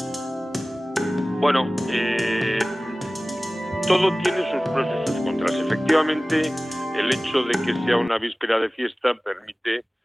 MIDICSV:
0, 0, Header, 1, 6, 480
1, 0, Start_track
1, 0, Tempo, 821918
1, 1041, Time_signature, 4, 2, 24, 8
1, 4717, End_track
2, 0, Start_track
2, 0, Title_t, "Analog synth pad"
2, 0, Program_c, 0, 89
2, 0, Note_on_c, 0, 53, 84
2, 0, Note_on_c, 0, 72, 76
2, 0, Note_on_c, 0, 76, 78
2, 0, Note_on_c, 0, 79, 88
2, 545, Note_off_c, 0, 53, 0
2, 545, Note_off_c, 0, 72, 0
2, 546, Note_off_c, 0, 76, 0
2, 546, Note_off_c, 0, 79, 0
2, 559, Note_on_c, 0, 82, 81
2, 560, Note_on_c, 0, 66, 75
2, 560, Note_on_c, 0, 72, 68
2, 560, Note_on_c, 0, 80, 70
2, 1035, Note_off_c, 0, 82, 0
2, 1036, Note_off_c, 0, 66, 0
2, 1036, Note_off_c, 0, 72, 0
2, 1036, Note_off_c, 0, 80, 0
2, 1042, Note_on_c, 0, 81, 73
2, 1043, Note_on_c, 0, 83, 88
2, 1044, Note_on_c, 0, 53, 82
2, 1044, Note_on_c, 0, 74, 74
2, 2942, Note_off_c, 0, 81, 0
2, 2943, Note_off_c, 0, 83, 0
2, 2958, Note_on_c, 0, 79, 74
2, 2959, Note_on_c, 0, 84, 89
2, 4379, Note_off_c, 0, 53, 0
2, 4379, Note_off_c, 0, 74, 0
2, 4385, Note_off_c, 0, 79, 0
2, 4399, Note_on_c, 0, 68, 76
2, 4399, Note_on_c, 0, 78, 66
2, 4400, Note_on_c, 0, 82, 67
2, 4717, Note_off_c, 0, 68, 0
2, 4717, Note_off_c, 0, 78, 0
2, 4717, Note_off_c, 0, 82, 0
2, 4717, Note_off_c, 0, 84, 0
2, 4717, End_track
3, 0, Start_track
3, 0, Title_t, "Tine electric piano"
3, 0, Program_c, 1, 4
3, 0, Control_c, 1, 64, 127
3, 0, Note_on_c, 1, 53, 69
3, 0, Note_on_c, 1, 60, 67
3, 0, Note_on_c, 1, 62, 64
3, 0, Note_on_c, 1, 64, 65
3, 0, Note_on_c, 1, 67, 81
3, 533, Note_off_c, 1, 53, 0
3, 537, Note_off_c, 1, 60, 0
3, 540, Note_off_c, 1, 62, 0
3, 543, Note_off_c, 1, 64, 0
3, 547, Note_off_c, 1, 67, 0
3, 561, Note_on_c, 1, 54, 74
3, 564, Note_on_c, 1, 58, 70
3, 567, Note_on_c, 1, 60, 70
3, 568, Control_c, 1, 64, 0
3, 571, Note_on_c, 1, 63, 71
3, 574, Note_on_c, 1, 68, 84
3, 675, Control_c, 1, 64, 127
3, 1033, Note_on_c, 1, 53, 73
3, 1040, Note_on_c, 1, 57, 62
3, 1041, Note_off_c, 1, 54, 0
3, 1042, Note_off_c, 1, 58, 0
3, 1044, Note_off_c, 1, 60, 0
3, 1046, Note_off_c, 1, 63, 0
3, 1046, Note_on_c, 1, 59, 69
3, 1047, Note_off_c, 1, 68, 0
3, 1048, Control_c, 1, 64, 0
3, 1052, Note_on_c, 1, 64, 67
3, 1060, Note_on_c, 1, 67, 85
3, 1166, Control_c, 1, 64, 127
3, 2454, Note_off_c, 1, 53, 0
3, 2457, Note_off_c, 1, 57, 0
3, 2460, Note_off_c, 1, 59, 0
3, 2463, Note_off_c, 1, 64, 0
3, 2467, Note_off_c, 1, 67, 0
3, 2486, Note_on_c, 1, 76, 68
3, 2610, Note_off_c, 1, 76, 0
3, 2617, Note_on_c, 1, 76, 60
3, 2619, Note_on_c, 1, 71, 46
3, 2719, Note_off_c, 1, 76, 0
3, 2720, Note_off_c, 1, 71, 0
3, 2728, Note_on_c, 1, 77, 70
3, 2732, Note_on_c, 1, 71, 58
3, 2849, Note_off_c, 1, 77, 0
3, 2850, Note_off_c, 1, 71, 0
3, 2858, Note_on_c, 1, 74, 64
3, 2862, Note_on_c, 1, 69, 54
3, 2951, Note_on_c, 1, 53, 72
3, 2957, Note_on_c, 1, 60, 69
3, 2964, Note_on_c, 1, 62, 69
3, 2969, Control_c, 1, 64, 0
3, 2971, Note_on_c, 1, 64, 70
3, 2977, Note_on_c, 1, 67, 83
3, 3082, Note_off_c, 1, 74, 0
3, 3083, Control_c, 1, 64, 127
3, 3084, Note_off_c, 1, 69, 0
3, 4372, Note_off_c, 1, 53, 0
3, 4376, Note_off_c, 1, 60, 0
3, 4379, Note_off_c, 1, 62, 0
3, 4383, Note_off_c, 1, 64, 0
3, 4386, Note_off_c, 1, 67, 0
3, 4397, Note_on_c, 1, 54, 72
3, 4401, Note_on_c, 1, 58, 71
3, 4404, Note_on_c, 1, 60, 69
3, 4408, Control_c, 1, 64, 0
3, 4408, Note_on_c, 1, 63, 67
3, 4411, Note_on_c, 1, 68, 84
3, 4494, Control_c, 1, 64, 127
3, 4717, Note_off_c, 1, 54, 0
3, 4717, Note_off_c, 1, 58, 0
3, 4717, Note_off_c, 1, 60, 0
3, 4717, Note_off_c, 1, 63, 0
3, 4717, Note_off_c, 1, 68, 0
3, 4717, End_track
4, 0, Start_track
4, 0, Title_t, "Fingered electric bass"
4, 0, Program_c, 2, 33
4, 561, Note_on_c, 2, 32, 94
4, 674, Note_off_c, 2, 32, 0
4, 690, Note_on_c, 2, 34, 92
4, 787, Note_off_c, 2, 34, 0
4, 932, Note_on_c, 2, 32, 78
4, 1028, Note_off_c, 2, 32, 0
4, 1040, Note_on_c, 2, 31, 94
4, 1250, Note_off_c, 2, 31, 0
4, 1409, Note_on_c, 2, 29, 85
4, 1506, Note_off_c, 2, 29, 0
4, 1760, Note_on_c, 2, 31, 83
4, 2180, Note_off_c, 2, 31, 0
4, 2241, Note_on_c, 2, 33, 84
4, 2451, Note_off_c, 2, 33, 0
4, 2721, Note_on_c, 2, 39, 82
4, 2931, Note_off_c, 2, 39, 0
4, 2960, Note_on_c, 2, 38, 105
4, 3170, Note_off_c, 2, 38, 0
4, 3329, Note_on_c, 2, 36, 90
4, 3426, Note_off_c, 2, 36, 0
4, 3679, Note_on_c, 2, 29, 89
4, 3890, Note_off_c, 2, 29, 0
4, 4402, Note_on_c, 2, 32, 98
4, 4515, Note_off_c, 2, 32, 0
4, 4530, Note_on_c, 2, 34, 90
4, 4627, Note_off_c, 2, 34, 0
4, 4717, End_track
5, 0, Start_track
5, 0, Title_t, "Muted fingered electric bass strokes"
5, 1653, Note_on_c, 9, 29, 46
5, 1711, Note_off_c, 9, 29, 0
5, 3571, Note_on_c, 9, 29, 46
5, 3630, Note_off_c, 9, 29, 0
5, 4717, End_track
6, 0, Start_track
6, 0, Title_t, "Drums"
6, 0, Note_on_c, 9, 42, 55
6, 58, Note_off_c, 9, 42, 0
6, 82, Note_on_c, 9, 42, 62
6, 141, Note_off_c, 9, 42, 0
6, 319, Note_on_c, 9, 42, 70
6, 320, Note_on_c, 9, 36, 92
6, 377, Note_off_c, 9, 42, 0
6, 378, Note_off_c, 9, 36, 0
6, 561, Note_on_c, 9, 42, 71
6, 566, Note_on_c, 9, 37, 111
6, 619, Note_off_c, 9, 42, 0
6, 624, Note_off_c, 9, 37, 0
6, 690, Note_on_c, 9, 36, 83
6, 749, Note_off_c, 9, 36, 0
6, 1039, Note_on_c, 9, 42, 79
6, 1040, Note_on_c, 9, 36, 107
6, 1097, Note_off_c, 9, 42, 0
6, 1098, Note_off_c, 9, 36, 0
6, 1278, Note_on_c, 9, 42, 64
6, 1280, Note_on_c, 9, 36, 74
6, 1337, Note_off_c, 9, 42, 0
6, 1338, Note_off_c, 9, 36, 0
6, 1409, Note_on_c, 9, 36, 89
6, 1468, Note_off_c, 9, 36, 0
6, 1521, Note_on_c, 9, 42, 64
6, 1524, Note_on_c, 9, 37, 115
6, 1579, Note_off_c, 9, 42, 0
6, 1582, Note_off_c, 9, 37, 0
6, 1760, Note_on_c, 9, 36, 84
6, 1760, Note_on_c, 9, 42, 52
6, 1818, Note_off_c, 9, 36, 0
6, 1818, Note_off_c, 9, 42, 0
6, 1841, Note_on_c, 9, 42, 51
6, 1900, Note_off_c, 9, 42, 0
6, 1920, Note_on_c, 9, 42, 54
6, 1979, Note_off_c, 9, 42, 0
6, 2003, Note_on_c, 9, 42, 61
6, 2061, Note_off_c, 9, 42, 0
6, 2238, Note_on_c, 9, 42, 67
6, 2296, Note_off_c, 9, 42, 0
6, 2480, Note_on_c, 9, 42, 69
6, 2485, Note_on_c, 9, 37, 108
6, 2539, Note_off_c, 9, 42, 0
6, 2544, Note_off_c, 9, 37, 0
6, 2720, Note_on_c, 9, 36, 91
6, 2778, Note_off_c, 9, 36, 0
6, 2959, Note_on_c, 9, 36, 97
6, 2959, Note_on_c, 9, 42, 78
6, 3017, Note_off_c, 9, 42, 0
6, 3018, Note_off_c, 9, 36, 0
6, 3198, Note_on_c, 9, 42, 58
6, 3257, Note_off_c, 9, 42, 0
6, 3329, Note_on_c, 9, 36, 92
6, 3387, Note_off_c, 9, 36, 0
6, 3439, Note_on_c, 9, 42, 64
6, 3442, Note_on_c, 9, 37, 117
6, 3498, Note_off_c, 9, 42, 0
6, 3500, Note_off_c, 9, 37, 0
6, 3678, Note_on_c, 9, 42, 52
6, 3679, Note_on_c, 9, 36, 83
6, 3736, Note_off_c, 9, 42, 0
6, 3737, Note_off_c, 9, 36, 0
6, 3759, Note_on_c, 9, 42, 51
6, 3817, Note_off_c, 9, 42, 0
6, 3839, Note_on_c, 9, 42, 57
6, 3898, Note_off_c, 9, 42, 0
6, 3921, Note_on_c, 9, 42, 59
6, 3980, Note_off_c, 9, 42, 0
6, 4157, Note_on_c, 9, 42, 69
6, 4159, Note_on_c, 9, 36, 100
6, 4215, Note_off_c, 9, 42, 0
6, 4217, Note_off_c, 9, 36, 0
6, 4400, Note_on_c, 9, 42, 72
6, 4405, Note_on_c, 9, 37, 110
6, 4459, Note_off_c, 9, 42, 0
6, 4463, Note_off_c, 9, 37, 0
6, 4530, Note_on_c, 9, 36, 84
6, 4588, Note_off_c, 9, 36, 0
6, 4717, End_track
0, 0, End_of_file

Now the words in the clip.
Bueno, eh, todo tiene sus pros y sus contras. Efectivamente, el hecho de que sea una víspera de fiesta permite